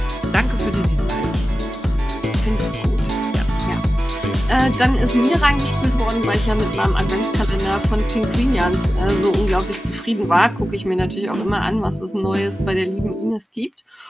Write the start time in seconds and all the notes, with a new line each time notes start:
Already playing: E4 C#6
0.00 D4 F#4 B4
0.09 open hi-hat, tambourine
0.23 A1 A3 D4 E4 F#4 C#5, closed hi-hat, tambourine
0.34 muted clean electric guitar stroke, kick, snare, closed hi-hat, tambourine
0.48 D4 F#4 E5, tambourine
0.59 D2 A3 D4 E4 F#4 C#5, open hi-hat, tambourine
0.73 A1, closed hi-hat, tambourine
0.84 muted clean electric guitar stroke, kick, closed hi-hat, tambourine
0.98 A1 A3 D4 E4 F#4 D5, tambourine
1.09 D4 F#4 A4, open hi-hat, tambourine
1.23 A1 A3 D4 E4 F#4 C#5, snare, closed hi-hat, tambourine
1.34 kick, snare, closed hi-hat, tambourine
1.48 D4 F#4 C#5, tambourine
1.59 A3 D4 E4 F#4 C#5, open hi-hat, tambourine
1.74 closed hi-hat, tambourine
1.83 A1 E4 C#6, kick, closed hi-hat, tambourine
1.84 tambourine
1.98 C#4 G4 A4, tambourine
2.09 open hi-hat, tambourine
2.23 A2 A3 C#4 E4 G4 B4, closed hi-hat, tambourine
2.34 muted clean electric guitar stroke, kick, snare, closed hi-hat, tambourine
2.48 C#4 G4 B4, tambourine
2.59 A1 A3 C#4 E4 G4 B4, open hi-hat, tambourine
2.73 A2, closed hi-hat, tambourine
2.84 muted clean electric guitar stroke, muted slap bass stroke, kick, closed hi-hat, tambourine
2.98 G1 A3 C#4 E4 G4 C#5, snare, tambourine
3.09 C#4 G4 A4, open hi-hat, tambourine
3.23 closed hi-hat, tambourine
3.34 A3 C#4 E4 G4 E5, kick, snare, closed hi-hat, tambourine
3.48 A1 C#4 G4 A4, tambourine
3.59 A1, open hi-hat, tambourine
3.73 closed hi-hat, tambourine
3.84 G1, kick, closed hi-hat, tambourine
3.98 E4 G4 B4, tambourine
4.09 open hi-hat, tambourine
4.22 G2 A3 D4 E4 G4 B4, closed hi-hat, tambourine
4.34 muted clean electric guitar stroke, kick, snare, closed hi-hat, tambourine
4.48 E4 G4 B4, tambourine
4.59 G1 A3 D4 E4 G4 B4, open hi-hat, tambourine
4.73 G2, closed hi-hat, tambourine
4.84 muted clean electric guitar stroke, kick, closed hi-hat, tambourine
4.98 E1 A3 D4 E4 G4 D5, tambourine
5.08 E4 G4 B4 D5, open hi-hat, tambourine
5.23 snare, closed hi-hat, tambourine
5.34 A3 D4 E4 G4 E5, kick, snare, closed hi-hat, tambourine
5.48 G1 E4 G4 B4, tambourine
5.59 G1 F#5, open hi-hat, tambourine
5.73 closed hi-hat, tambourine
5.84 A1, kick, closed hi-hat, tambourine
5.98 C#4 G4 A4, tambourine
6.09 open hi-hat, tambourine
6.23 A2 A3 C#4 E4 G4 B4, closed hi-hat, tambourine
6.33 kick, snare, closed hi-hat, tambourine
6.48 C#4 G4 A4, tambourine
6.59 A1 A3 C#4 E4 G4 B4, open hi-hat, tambourine
6.73 A2, closed hi-hat, tambourine
6.84 muted slap bass stroke, muted clean electric guitar stroke, kick, closed hi-hat, tambourine
6.98 G1 A3 C#4 E4 G4 C#5, snare, tambourine
7.09 C#4 G4 A4, open hi-hat, tambourine
7.23 closed hi-hat, tambourine
7.34 A3 C#4 E4 G4 E5, kick, snare, closed hi-hat, tambourine
7.48 A1 C#4 G4 A4, tambourine
7.59 D2 D4 F#4 C#5, open hi-hat, tambourine
7.73 closed hi-hat, tambourine
7.84 D2, kick, closed hi-hat, tambourine
7.98 D4 F#4 B4, tambourine
8.09 open hi-hat, tambourine
8.23 A1 A3 D4 E4 F#4 C#5, closed hi-hat, tambourine
8.34 muted clean electric guitar stroke, kick, snare, closed hi-hat, tambourine
8.48 D4 F#4 C#5, tambourine
8.59 D2 A3 D4 E4 F#4 C#5, open hi-hat, tambourine
8.73 A1, closed hi-hat, tambourine
8.84 muted clean electric guitar stroke, kick, closed hi-hat, tambourine
8.98 A1 A3 D4 E4 F#4, tambourine
9.09 A1 D4 F#4 C#5, open hi-hat, tambourine
9.23 snare, closed hi-hat, tambourine
9.34 A3 D4 E4 F#4 E5, kick, snare, closed hi-hat, tambourine
9.48 D4 F#4 A4, clap, tambourine
9.59 open hi-hat, tambourine
9.72 clap, closed hi-hat, tambourine
9.74 tambourine
9.84 A1 C#4 E4 G4 A4 E5
10.09 C#4 G4 B4
10.23 A2 A3 C#4 E4 G4 B4, tambourine
10.34 snare
10.58 A1 A3 C#4 E4 G4 B4
10.73 A2
10.84 C#4 G4 A4, muted slap bass stroke
10.98 G1 A3 C#4 E4 G4 C#5
11.23 C#4 G4 A4
11.34 A3 C#4 E4 G4 E5, snare
11.48 A1
11.59 A1
11.84 G1 E4 G4 B4
12.09 E4 G4 B4
12.23 G2 A3 D4 E4 G4 B4
12.34 snare
12.59 G1 A3 D4 E4 G4 B4
12.73 G2
12.84 E4 G4 B4
12.98 E1 A3 D4 E4 G4 D5
13.09 A5
13.23 E4 G4 A4